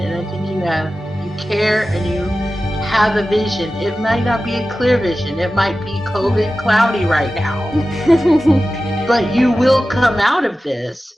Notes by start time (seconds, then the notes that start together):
Already playing: G1 G2 F#4 A4 D5 F#5 A5, cymbal swell
0.01 G2
0.38 G3
0.76 G2
1.14 G2
1.51 G2 A5
1.88 G1 G2 A4 D5 G5 A5, sub drop
2.26 G3 A4 D5
2.62 G1 G2 A4 D5
3.00 G2 A4 D5
3.36 G1 G2 A4 D5 F#5
3.73 G2 A4 D5
4.09 G1 G2 A4 D5 G5
4.46 G3 A4 D5
4.81 G1 G2 A4 D5
5.19 G2 A4 D5
5.55 G1 G2 A4 D5
5.91 G2 A4 D5 A5
6.28 G1 G2 D#4 G4 A#4 D#5 G5
6.64 G3 A#4 D#5
7.01 G1 G2 A#4 D#5
7.37 G2 A#4 D#5
7.73 G1 G2 A#4 D#5 F#5
8.10 G2 A#4 D#5
8.45 G1 G2 A#4 D#5 G5
8.82 G3 A#4 D#5
9.18 G1 G2 A#4 D5 D#5
9.56 G2 A#4 D#5
9.92 G1 G2 A#4 D#5